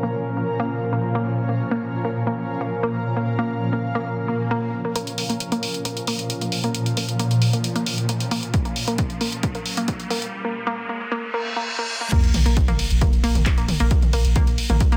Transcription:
Already playing: synth drone A#2 F3, ambient pad C#4 A#4 F5
0.03 synth arpeggio sound A#3
0.37 synth arpeggio sound A#3
0.60 synth arpeggio sound A#3
0.93 synth arpeggio sound A#3
1.15 synth arpeggio sound A#3
1.49 synth arpeggio sound A#3
1.71 synth arpeggio sound A#3
2.05 synth arpeggio sound A#3
2.27 synth arpeggio sound A#3
2.61 synth arpeggio sound A#3
2.83 synth arpeggio sound A#3
3.17 synth arpeggio sound A#3
3.39 synth arpeggio sound A#3
3.73 synth arpeggio sound A#3
3.95 synth arpeggio sound A#3
4.06 swell
4.28 synth arpeggio sound A#3
4.51 synth arpeggio sound A#3
4.85 synth arpeggio sound A#3
4.96 synth drone A#2 F3, synth arpeggio sound A#3, closed hi-hat, riser
5.07 closed hi-hat
5.18 open hi-hat
5.29 synth arpeggio sound A#3, closed hi-hat
5.40 closed hi-hat
5.52 synth arpeggio sound A#3, closed hi-hat
5.63 open hi-hat
5.74 closed hi-hat
5.85 synth arpeggio sound A#3, closed hi-hat
5.97 closed hi-hat
6.07 synth arpeggio sound A#3, open hi-hat
6.19 closed hi-hat
6.30 closed hi-hat
6.41 synth arpeggio sound A#3, closed hi-hat
6.52 open hi-hat
6.64 synth arpeggio sound A#3, closed hi-hat
6.75 closed hi-hat
6.86 closed hi-hat
6.97 synth arpeggio sound A#3, open hi-hat
7.09 closed hi-hat
7.19 synth arpeggio sound A#3, closed hi-hat
7.31 closed hi-hat
7.42 open hi-hat
7.53 synth arpeggio sound A#3, closed hi-hat
7.64 closed hi-hat
7.76 synth arpeggio sound A#3, closed hi-hat
7.86 open hi-hat
7.98 closed hi-hat
8.09 synth arpeggio sound A#3, closed hi-hat
8.20 closed hi-hat
8.31 synth arpeggio sound A#3, open hi-hat
8.43 closed hi-hat
8.54 kick, closed hi-hat
8.65 synth arpeggio sound A#3, closed hi-hat
8.76 open hi-hat
8.88 synth arpeggio sound A#3, closed hi-hat
8.98 kick, closed hi-hat
9.10 closed hi-hat
9.21 synth arpeggio sound A#3, open hi-hat
9.32 closed hi-hat
9.43 kick, closed hi-hat
9.55 synth arpeggio sound A#3, closed hi-hat
9.66 open hi-hat
9.77 synth arpeggio sound A#3, closed hi-hat
9.88 kick, closed hi-hat
10.00 closed hi-hat
10.10 synth arpeggio sound A#3, open hi-hat
10.22 closed hi-hat
10.44 synth arpeggio sound A#3
10.67 synth arpeggio sound A#3
10.89 synth arpeggio sound A#3
11.12 synth arpeggio sound A#3
11.22 reverse cymbal
11.34 synth arpeggio sound A#3
11.56 synth arpeggio sound A#3
11.79 synth arpeggio sound A#3
12.01 synth arpeggio sound A#3
12.12 synth arpeggio sound A#3, kick, closed hi-hat, ride, crash, sub drop
12.23 closed hi-hat
12.34 sub bass A#1, open hi-hat, mid tom, ride
12.46 sub bass A#1, synth arpeggio sound A#3, closed hi-hat
12.57 kick, closed hi-hat
12.68 sub bass A#1, synth arpeggio sound A#3, closed hi-hat, mid tom
12.79 open hi-hat, ride
12.91 sub bass A#1, closed hi-hat
13.01 synth arpeggio sound A#3, kick, closed hi-hat, mid tom, ride
13.13 closed hi-hat
13.24 sub bass A#1, synth arpeggio sound A#3, open hi-hat, ride
13.35 sub bass A#1, closed hi-hat, mid tom
13.46 kick, clap, closed hi-hat, ride
13.58 sub bass A#1, synth arpeggio sound A#3, closed hi-hat
13.68 open hi-hat, mid tom, ride
13.80 sub bass A#1, synth arpeggio sound A#3, closed hi-hat
13.91 kick, closed hi-hat, ride
14.02 closed hi-hat, mid tom
14.13 sub bass A#1, synth arpeggio sound A#3, open hi-hat, ride
14.25 sub bass A#1, closed hi-hat
14.36 synth arpeggio sound A#3, kick, closed hi-hat, mid tom, ride
14.47 sub bass A#1, closed hi-hat
14.58 open hi-hat, ride
14.70 sub bass A#1, synth arpeggio sound A#3, closed hi-hat, mid tom
14.80 kick, closed hi-hat, ride
14.92 synth arpeggio sound A#3, closed hi-hat

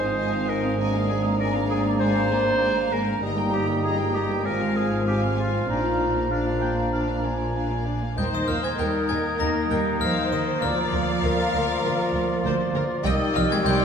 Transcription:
Already playing: double bass section G#1, cello section G#2, french horn section F3 D#4, bassoon F3, clarinet C5, oboe D#5, flute section G#5
0.03 viola section C4, violin section C5 F5
0.17 viola section D#4, violin section D#5 G#5
0.32 viola section C4, violin section C5 F5
0.48 viola section D#4, clarinet A#4, violin section D#5 G#5
0.64 viola section C4, violin section C5 F5
0.78 viola section G#3, french horn section A#3 D4, violin section D5 G#5, flute section A#5
0.93 viola section A#3, violin section A#4 F5
1.08 viola section G#3, clarinet G#4, violin section D5 G#5
1.23 viola section A#3, violin section A#4 F5
1.38 viola section G#3, clarinet A#4, violin section D5 G#5, oboe D5
1.53 viola section A#3, violin section A#4 F5
1.69 viola section G#3, clarinet G#4, violin section D5 G#5
1.84 viola section A#3, violin section A#4 F5
1.99 viola section G#3, clarinet C5, violin section D5 G#5
2.15 viola section A#3, violin section A#4 F5
2.30 viola section G#3, violin section D5 G#5
2.45 viola section A#3, violin section A#4 F5
2.60 viola section G#3, violin section D5 G#5
2.76 viola section A#3, violin section A#4 F5
2.91 viola section G#3, clarinet A#4, violin section D5 G#5
3.06 viola section A#3, violin section A#4 F5
3.21 double bass section G1, cello section G2, bassoon G3, viola section G3, french horn section A#3 D#4, violin section D#5 A#5, oboe D#5
3.36 viola section A#3, violin section A#4 G5
3.52 viola section G3, clarinet G4, violin section D#5 A#5
3.69 viola section A#3, violin section A#4 G5
3.84 viola section G3, clarinet G#4, violin section D#5 A#5
3.99 viola section A#3, violin section A#4 G5
4.13 viola section G3, clarinet G4, violin section D#5 A#5
4.28 viola section A#3, violin section A#4 G5
4.44 double bass section G#1, cello section G#2, bassoon F3, viola section G#3, french horn section C4 F4, clarinet A#4, violin section F5 G#5, oboe F5, flute section G#5
4.58 viola section C4, violin section F5 G#5
4.75 viola section G#3, clarinet G#4, violin section F5 G#5
4.90 viola section C4, violin section F5 G#5
5.06 viola section G#3, clarinet G4, violin section F5 G#5
5.21 viola section C4, violin section F5 G#5
5.37 viola section G#3, clarinet F4, violin section F5 G#5
5.52 viola section C4, violin section F5 G#5
5.67 double bass section A#1, cello section A#2, french horn section A#3 F4, viola section D4, clarinet D#4, violin section D5 F5, flute section A#5
5.83 viola section A#3, violin section D5 F5
5.99 viola section D4, violin section D5 F5
6.15 viola section A#3, violin section D5 F5
6.30 french horn section A#3 F4, viola section D4, clarinet D4, violin section D5 F5, oboe F5
6.47 viola section A#3, violin section D5 F5
6.61 viola section D4, violin section D5 F5, oboe G5
6.77 viola section A#3, violin section D5 F5
6.92 viola section D4, violin section D5 F5, oboe F5
7.08 viola section A#3, violin section D5 F5
7.24 viola section D4, violin section D5 F5, oboe G#5
7.40 viola section A#3, violin section D5 F5
7.55 viola section D4, violin section D5 F5
7.70 viola section A#3, violin section D5 F5
7.86 viola section D4, violin section D5 F5
8.02 viola section A#3, violin section D5 F5
8.17 double bass section D#2, bassoon D#3, cello section G3, french horn section A#3 D#4, violin section A#4 G5, clarinet A#4, viola section C5, oboe D#5, flute section A#5, glockenspiel G6
8.32 cello section D#3, violin section D#5, glockenspiel D#6
8.48 double bass section D#2, cello section F3, violin section A#4 F5, glockenspiel F6
8.63 cello section G#3, violin section G#5, glockenspiel G#6
8.78 double bass section D#2, cello section G3, viola section A#4, violin section A#4 G5, glockenspiel G6
9.09 double bass section D#2, cello section G#3, violin section A#4 G#5, glockenspiel G#6
9.39 double bass section D#2, cello section A#3, violin section A#4 A#5, glockenspiel A#6
9.70 double bass section D#2, cello section G3, violin section A#4 G5, glockenspiel G6
10.00 double bass section D#2, cello section F3, violin section A#4 F5, viola section C5, glockenspiel F6
10.31 double bass section D#2, cello section D#3, violin section A#4 D#5, glockenspiel D#6
10.61 double bass section D2, bassoon F3, cello section F3, french horn section F4, clarinet F4, violin section A#4 F5, viola section D5, oboe D5, glockenspiel F6
10.91 double bass section D2, violin section A#4
11.22 double bass section D2, violin section A#4, viola section A#4
11.52 double bass section D2, violin section A#4
11.84 double bass section D2, violin section A#4
12.14 double bass section D2, violin section A#4
12.44 double bass section D2, violin section A#4, viola section C5
12.74 double bass section D2, viola section A#4, violin section A#4
13.04 double bass section C2, bassoon D#3, french horn section G3 D#4, cello section G3, clarinet C4, viola section D#5, violin section D#5 G5, flute section G5, glockenspiel G6
13.34 double bass section C2, cello section F3, violin section D#5 F5, glockenspiel F6
13.50 cello section G#3, violin section G#5, glockenspiel G#6
13.64 double bass section C2, cello section G3, oboe C5, viola section D5, violin section D#5 G5, glockenspiel G6

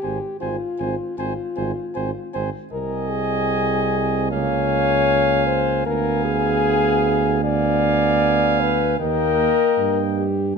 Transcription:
Already playing: french horn G4
0.02 tuba G#1, trombone C4, flugelhorn C5, trumpet G#5
0.40 tuba G#1, trombone C4, french horn F4, flugelhorn C5, trumpet G#5
0.79 tuba G#1, trombone C4, flugelhorn C5, trumpet G#5
1.18 tuba G#1, trombone C4, french horn F4, flugelhorn C5, trumpet G#5
1.56 tuba G#1, trombone C4, flugelhorn C5, trumpet G#5
1.95 tuba G#1, trombone C4, flugelhorn C5, trumpet G#5
2.33 tuba G#1, trombone C4, flugelhorn C5, trumpet G#5
2.72 tuba C2, trombone C4, french horn A#4, flugelhorn D#5, trumpet G#5
3.11 french horn G#4
4.31 tuba C#2, trombone A#3, french horn C#5, flugelhorn F5, trumpet G#5
5.47 french horn C5
5.86 tuba D2, trombone B3, french horn A#4, flugelhorn F5, trumpet G#5
6.25 french horn G#4
7.44 trombone B3, french horn D5, flugelhorn F5, trumpet G#5
8.61 french horn B4
8.99 tuba D#2, trombone A#3, french horn A#4, flugelhorn D#5, trumpet G5
9.78 tuba G2
10.16 french horn G4

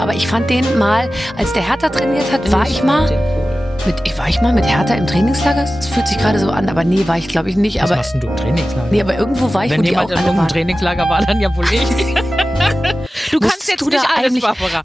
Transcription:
Already playing: upright bass F2, grand piano C3 A3 D#4 G4 D#5
0.39 grand piano C#5
0.62 grand piano C5, snare, hi-hat pedal
1.14 upright bass A1
1.40 upright bass A#1, grand piano A#4, brush sweep, snare
1.89 grand piano D3 G3 C4
1.94 grand piano F4 C5
2.20 snare, hi-hat pedal
2.46 upright bass D2
2.71 upright bass A1, grand piano A#3 C4
2.76 grand piano D5
2.99 upright bass F1, brush sweep
3.79 grand piano D#5, snare, hi-hat pedal
4.30 upright bass C2
4.36 grand piano F5
4.52 grand piano G#3 C4
4.57 upright bass D2, grand piano D4, brush sweep
4.62 grand piano F4 G5
5.14 grand piano G#5
5.39 grand piano F5, snare, hi-hat pedal
5.91 grand piano G5, snare
6.14 upright bass G1, grand piano A3 B3 D4, brush sweep, snare
6.19 grand piano F4
6.96 snare, hi-hat pedal
7.75 upright bass C2, brush sweep
7.81 grand piano D#5
8.27 grand piano A#3 C4 D#4
8.32 grand piano G3
8.57 snare, hi-hat pedal
9.07 grand piano C4 F4
9.36 upright bass G1, brush sweep, snare
10.15 snare, hi-hat pedal
10.19 grand piano G5
10.68 upright bass C#2, grand piano G#5
10.95 upright bass C2, brush sweep
10.99 grand piano G5
11.73 grand piano A#3 C4, snare, hi-hat pedal
11.79 grand piano E4 G4
12.32 grand piano E5
12.53 upright bass G1, grand piano C4, brush sweep, snare
12.59 grand piano E4

